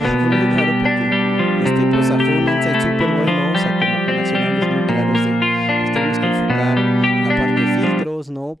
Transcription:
\new Staff \with { instrumentName = "Clean electric guitar" } { \clef bass \time 3/4 \key g \mixolydian \tempo 4 = 112 b,8 g8 g'8 d'8 g8 f8 | c8 a8 g'8 e'8 a8 e8 | f8 g8 g'8 c'8 g8 f8 | bes,8 bes8 f'8 d'8 bes8 f8 |
b,8 g8 g'8 d'8 g8 f8 | }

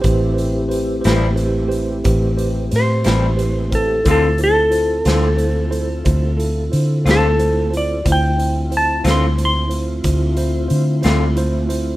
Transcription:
<<
  \new Staff \with { instrumentName = "Electric slide guitar" } { \time 12/8 \key d \dorian \tempo 4. = 60 r1 c''4. a'8 | a'8 a'2. r4 a'4 d''8 | g''4 a''8 c'''8 c'''2. r4 | }
  \new Staff \with { instrumentName = "Tine electric piano" } { \time 12/8 \key d \dorian <g' b' c''>8 <g' b' c''>8 <g' b' c''>8 <g' b' c''>8 <g' b' c''>8 <g' b' c''>8 <g' b' c''>8 <g' b' c''>8 <g' b' c''>8 <g' b' c''>8 <g' b' c''>8 <g' b' c''>8 | <e' f' c''>8 <e' f' c''>8 <e' f' c''>8 <e' f' c''>8 <e' f' c''>8 <e' f' c''>8 <e' f' c''>8 <e' f' a'>8 <e' f' c''>8 <e' f' c''>8 <e' f' c''>8 <e' f' c''>8 | <e' f' c''>8 <e' f' c''>8 <e' f' c''>8 <e' f' c''>8 <e' f' c''>8 <e' f' c''>8 <e' f' c''>8 <e' f' c''>8 <e' f' c''>8 <e' f' c''>8 <e' f' c''>8 <e' f' c''>8 | }
  \new Staff \with { instrumentName = "Tonewheel organ" } { \time 12/8 \key d \dorian <a c' e' g'>1. | <c' e' f' a'>1. | <a c' e' f'>1. | }
  \new Staff \with { instrumentName = "Clean electric guitar" } { \time 12/8 \key d \dorian r4. <a, g c' e'>8 r2 r8 <a, g c' e'>8 r4 | <d a c' f'>8 r4 <d a c' f'>8 r2 r8 <d a c' f'>8 r4 | r4. <d a c' f'>8 r2 r8 <d a c' f'>8 r4 | }
  \new Staff \with { instrumentName = "Fingered electric bass" } { \clef bass \time 12/8 \key d \dorian a,,4. a,,4. a,,4 a,8 a,,4. | d,4. d,4. d,4 d8 d,4. | d,4. d,4. d,4 d8 d,4. | }
  \new DrumStaff \with { instrumentName = "Drums" } \drummode { \time 12/8 <hh bd>8 hh8 hh8 <hh sn>8 hh8 hh8 <hh bd>8 hh8 <hh sn>8 <hh sn>8 hh8 <hh bd>8 | <hh bd>8 hh8 hh8 <hh sn>8 hh8 hh8 <hh bd>8 hh8 hh8 <hh sn>8 hh8 hh8 | <hh bd>8 hh8 hh8 <hh sn>8 hh8 hh8 <hh bd>8 hh8 hh8 <hh sn>8 hh8 hh8 | }
>>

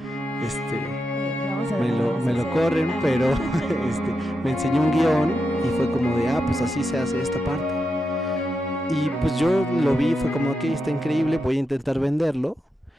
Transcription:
<<
  \new Staff \with { instrumentName = "Cello" } { \time 3/4 \key des \major \tempo 4 = 79 aes'4 des''4 bes'4 | aes'2~ aes'8 r8 | \key fis \major f'4 ais'4 aes'4 | ais'4 dis''4 cis''4 |
fis'4 b'8 gis'8 ges'4 | }
  \new Staff \with { instrumentName = "Cello" } { \time 3/4 \key des \major des'4 des'2 | des'2. | \key fis \major des'2 des'4 | cis'2 cis'4 |
dis'4 dis'4 ees'4 | }
  \new Staff \with { instrumentName = "Cello" } { \time 3/4 \key des \major aes2 f4 | des'8 c'8 bes8 aes4. | \key fis \major des'8 b8 aes8 ais8 b4 | ais8 cis'2~ cis'8 |
b2 a8 a8 | }
  \new Staff \with { instrumentName = "Cello" } { \clef bass \time 3/4 \key des \major des2. | f,2.~ | \key fis \major f,2. | fis,2. |
b,2 c4 | }
>>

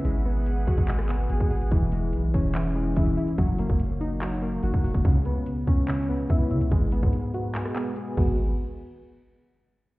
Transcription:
<<
  \new Staff \with { instrumentName = "Analog synth pad" } { \time 4/4 \key gis \minor \tempo 4 = 144 <b gis' fis''>1 | r1 | r1 | r1 |
r1 | r1 | }
  \new Staff \with { instrumentName = "Synth keys" } { \time 4/4 \key gis \minor gis8 b4 fis'8 gis8 b8 gis'8 gis'8 | e8 gis4 cis'8 e8 gis8 e'8 e'8 | fis8 ais4 dis'8 fis8 ais8 fis'8 fis'8 | cis8 b4 cis'8 cis8 b8 e'8 e'8 |
gis8 b4 fis'8 gis8 b8 gis'8 <gis b fis'>8 | r1 | }
  \new Staff \with { instrumentName = "808-style bass" } { \clef bass \time 4/4 \key gis \minor gis,,4. gis,,16 gis,,4~ gis,,16 gis,,16 gis,,8. | e,,4 b,,8 e,,4. e,,8 r8 | fis,,8. fis,,2~ fis,,16 fis,,16 fis,,8 fis,,16 | cis,4 r8 cis,4. cis,8 cis16 cis,16 |
gis,,8. gis,4~ gis,16 r4. gis,,8~ | gis,,8 r2. r8 | }
  \new DrumStaff \with { instrumentName = "Drums" } \drummode { \time 4/4 hh4 hh8 <hh bd>32 hh32 <hh bd>32 hh32 <hc hh>16 ss16 <hc hh>8 hh16 bd16 hh32 hh32 hh32 hh32 | <hh bd>8 hh8 hh8 <hh bd>8 <hc hh>4 <hh bd>8 hh16 hh16 | <hh bd>8 hh16 bd16 hh8 hh8 <hc hh>4 hh16 bd16 <hh hho>16 <hh bd>16 | <hh bd>8 hh8 hh8 <hh bd>8 <hc hh>4 <hh bd>8 hh16 hh16 |
<hh bd>8 hh16 bd16 hh8 hh8 <hc hh>16 ss16 hc8 hh8 <cymc bd>8 | r4 r4 r4 r4 | }
>>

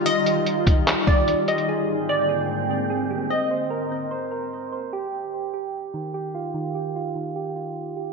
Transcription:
<<
  \new Staff \with { instrumentName = "Synth pluck" } { \time 4/4 \key ees \major \tempo 4 = 148 ees''2~ ees''8 d''4 ees''8 | r4 d''2 r4 | ees''2. r4 | r1 |
r1 | }
  \new Staff \with { instrumentName = "Synth keys" } { \time 4/4 \key ees \major <ees f' g'>8 g'8 f'8 ees8 g'8 f'4 g'8 | aes'4. aes'4 aes8 aes'8 g'8 | c'8 c''8 bes'8 c'8 c''8 bes'4 c''8 | g'4. g'4 ees8 g'8 f'8 |
ees8 g'8 f'8 ees8 g'8 f'4 g'8 | }
  \new Staff \with { instrumentName = "Ambient pad" } { \time 4/4 \key ees \major <ees g ees' f'>1 | <aes, d bes c' g''>1 | r1 | r1 |
r1 | }
  \new DrumStaff \with { instrumentName = "Drums" } \drummode { \time 4/4 hh8 hh8 hh8 <hh bd>8 <hc hh>8 bd8 hh8 hh16 hh16 | r4 r4 r4 r4 | r4 r4 r4 r4 | r4 r4 r4 r4 |
r4 r4 r4 r4 | }
>>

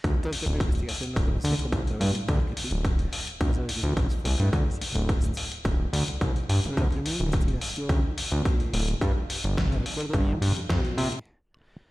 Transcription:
<<
  \new Staff \with { instrumentName = "Analog synth bass" } { \clef bass \time 4/4 \key d \minor \tempo 4 = 107 d,16 r8 d,,8. r8 d,,8 d,16 c,16 c,16 r16 g,16 r16 | d,16 r8 d,,8. r8 d,16 r8 d,16 a,,16 r16 c,16 g,16 | d,16 r8 d,,8. r8 d,,8 d,16 c,16 c,16 r16 g,16 r16 | d,16 r8 d,,8. r8 d,16 r8 d,16 r8 d,,8 |
g,16 r8 g,,8. r8 g,,8 g,16 f,16 f,16 r16 c16 r16 | }
  \new DrumStaff \with { instrumentName = "Drums" } \drummode { \time 4/4 <hh bd>8 hho16 hh16 <hh bd>16 hh16 hho16 hh16 <hh bd>8 hho16 hh16 <hh bd>16 hh16 hho16 hh16 | <hh bd>8 hho16 hh16 <hh bd>16 hh16 hho16 hh16 <hh bd>8 hho8 <hh bd>16 hh16 hho16 hh16 | <hh bd>8 hho16 hh16 <hh bd>16 hh16 hho16 hh16 <hh bd>8 hho16 hh16 <hh bd>16 hh16 hho16 hh16 | <hh bd>16 hh16 hho16 hh16 <hh bd>16 hh16 hho16 hh16 <hh bd>8 hho16 hh16 <hh bd>16 hh16 hho16 hh16 |
<hh bd>8 hho16 hh16 <hh bd sn>16 hh16 hho16 hh16 <hh bd>8 hho16 hh16 <hh bd sn>16 hh16 hho16 hh16 | }
>>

